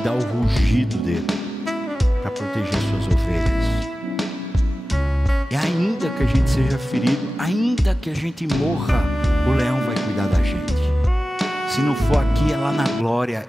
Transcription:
0.08 tenor saxophone D4
0.20 shaker
0.32 tenor saxophone A3
0.42 upright bass G#1
0.55 upright bass A1, tine electric piano G#3 B3 C#4 E4, kick, closed hi-hat
0.90 tine electric piano G#3 B3 C4 F#4, closed hi-hat, shaker
0.99 tine electric piano C#4
1.14 snare
1.29 snare, closed hi-hat
1.66 tenor saxophone E4, shaker
1.87 tenor saxophone D4
1.95 tenor saxophone C#4
2.00 tenor saxophone B3, kick, closed hi-hat
2.36 tenor saxophone C#4, closed hi-hat, shaker
2.61 tenor saxophone D4
2.72 upright bass G#1, tenor saxophone E4, snare, closed hi-hat
3.11 upright bass G#1, tenor saxophone E4, kick, shaker
3.44 upright bass A1, tine electric piano F#3 B3 C#4 E4, kick, closed hi-hat
3.82 closed hi-hat, shaker
4.02 tine electric piano F#3 B3 C#4 D#4
4.12 tine electric piano E4
4.19 snare, closed hi-hat
4.55 kick, shaker
4.90 upright bass C#2, tenor saxophone C#4, closed hi-hat
5.26 tenor saxophone C#4, kick, shaker
5.58 tenor saxophone C#4, closed hi-hat
5.63 tenor saxophone B3, snare
5.98 tine electric piano F#3 B3 C#4 E4, tenor saxophone C#4, shaker
6.21 upright bass A1
6.34 upright bass B1, tine electric piano D3 F#3 A3 C#4, kick, closed hi-hat
6.70 tenor saxophone B3, closed hi-hat, shaker
6.92 tine electric piano F#3 A3 C#4 D4, snare
7.07 snare, closed hi-hat
7.45 shaker
7.78 kick, closed hi-hat
8.15 shaker
8.50 upright bass A1, tine electric piano G3 B3 C#4 F#4, snare, closed hi-hat
8.85 upright bass C#2, tine electric piano G3 B3 C#4 F#4, tenor saxophone D4, kick, shaker
9.21 upright bass D2, tine electric piano A3 B3 E4 F#4, kick, closed hi-hat
9.60 closed hi-hat, shaker
9.80 tine electric piano A3 B3 E4 F#4
9.96 snare, closed hi-hat
10.33 kick, shaker
10.55 upright bass E2
10.68 upright bass D2, tenor saxophone B3, closed hi-hat
11.04 tenor saxophone F#4, kick, shaker
11.39 snare, closed hi-hat
11.75 tine electric piano A3 B3 E4 G#4, shaker
12.00 upright bass G#1, tenor saxophone E4
12.12 upright bass A1, tine electric piano G#3 B3 C#4 E4, kick, closed hi-hat
12.49 closed hi-hat, shaker
12.69 tine electric piano G#3 B3 C4 F#4, snare
12.78 tine electric piano C#4
12.86 snare, closed hi-hat

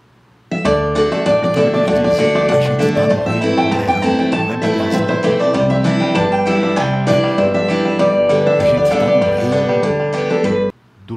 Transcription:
0.51 steel-string acoustic guitar E5
0.65 upright bass D2, steel-string acoustic guitar D3 D5, five-string banjo A3
0.95 steel-string acoustic guitar D3 A3 D4 F#4, five-string banjo D4
1.12 five-string banjo A3, steel-string acoustic guitar D4 F#4 E5
1.26 upright bass A1, steel-string acoustic guitar A2 D5, five-string banjo D4
1.42 five-string banjo D4, steel-string acoustic guitar D5
1.56 steel-string acoustic guitar D3 A3 D4 F#4 E5, five-string banjo D4
1.74 five-string banjo A3, steel-string acoustic guitar D5
1.87 upright bass D2, steel-string acoustic guitar D3 F#5, five-string banjo A3
2.04 five-string banjo D4, steel-string acoustic guitar D5
2.17 upright bass D2, steel-string acoustic guitar D3 A3 D4 F#4, five-string banjo D4
2.35 five-string banjo A3, steel-string acoustic guitar D5
2.48 upright bass C2, steel-string acoustic guitar A2 F#5, five-string banjo D4
2.66 five-string banjo D4
2.79 upright bass B1, steel-string acoustic guitar D3 A3 D4 F#4 E5, five-string banjo D4
2.95 five-string banjo A3, steel-string acoustic guitar D5
3.09 upright bass A1, steel-string acoustic guitar A2 C5, five-string banjo A3
3.26 five-string banjo C4, steel-string acoustic guitar E5
3.41 steel-string acoustic guitar E3 A3 C4 E4, five-string banjo E4
3.57 five-string banjo A3, steel-string acoustic guitar G5
3.71 upright bass E1, steel-string acoustic guitar E2 A5, five-string banjo C4
3.88 five-string banjo G4, steel-string acoustic guitar G5
4.02 steel-string acoustic guitar E3 A3 C4 E4 A5, five-string banjo C4
4.19 five-string banjo A3, steel-string acoustic guitar G5
4.32 upright bass A1, steel-string acoustic guitar A2 A5, five-string banjo A3
4.50 five-string banjo C4
4.62 steel-string acoustic guitar E3 A3 C4 E4 E5, five-string banjo E4
4.80 five-string banjo A3
4.92 upright bass A1, steel-string acoustic guitar E2 E5, five-string banjo C4
5.09 five-string banjo E4, steel-string acoustic guitar C5
5.23 upright bass B1, steel-string acoustic guitar E3 A3 C4 E4 E5, five-string banjo G4
5.39 five-string banjo A3, steel-string acoustic guitar C4 E4 D5
5.53 upright bass C2, steel-string acoustic guitar C3 C5, five-string banjo G3
5.70 five-string banjo C4, steel-string acoustic guitar E5
5.84 steel-string acoustic guitar E3 G3 D4 E4, five-string banjo D4
6.00 five-string banjo G3, steel-string acoustic guitar G5
6.15 upright bass G1, steel-string acoustic guitar G2 A5, five-string banjo D4
6.32 five-string banjo G3, steel-string acoustic guitar G5
6.46 steel-string acoustic guitar E3 G3 D4 E4 E5, five-string banjo G4
6.63 five-string banjo D4, steel-string acoustic guitar E5
6.76 upright bass C2, steel-string acoustic guitar C3 G5, five-string banjo G3
6.93 five-string banjo C4
7.07 steel-string acoustic guitar E3 G3 D4 E4 D5, five-string banjo D4
7.24 five-string banjo G3
7.38 upright bass G1, steel-string acoustic guitar G2 E5, five-string banjo C4
7.54 five-string banjo D4, steel-string acoustic guitar E5
7.68 steel-string acoustic guitar E3 G3 D4 E4, five-string banjo G4
7.85 five-string banjo G3, steel-string acoustic guitar E5
7.99 upright bass G1, steel-string acoustic guitar G2 D5, five-string banjo G3
8.29 steel-string acoustic guitar D3 G3 B3 G4, five-string banjo G3
8.46 five-string banjo D4, steel-string acoustic guitar E5
8.60 upright bass D2, steel-string acoustic guitar D3 D5, five-string banjo G3
8.77 five-string banjo B3, steel-string acoustic guitar D5
8.90 steel-string acoustic guitar D3 G3 B3 G4 E5, five-string banjo D4
9.07 five-string banjo G4, steel-string acoustic guitar D5
9.21 upright bass G1, steel-string acoustic guitar G2, five-string banjo G3
9.38 five-string banjo B3
9.51 steel-string acoustic guitar D3 G3 B3 G4, five-string banjo D4
9.69 five-string banjo G3
9.83 upright bass D2, steel-string acoustic guitar D3, five-string banjo D4
10.00 five-string banjo G3
10.13 steel-string acoustic guitar D3 G3 B3 G4, five-string banjo G4
10.30 steel-string acoustic guitar B3 G4 A4, five-string banjo D4
10.43 upright bass G1, steel-string acoustic guitar G2 B4

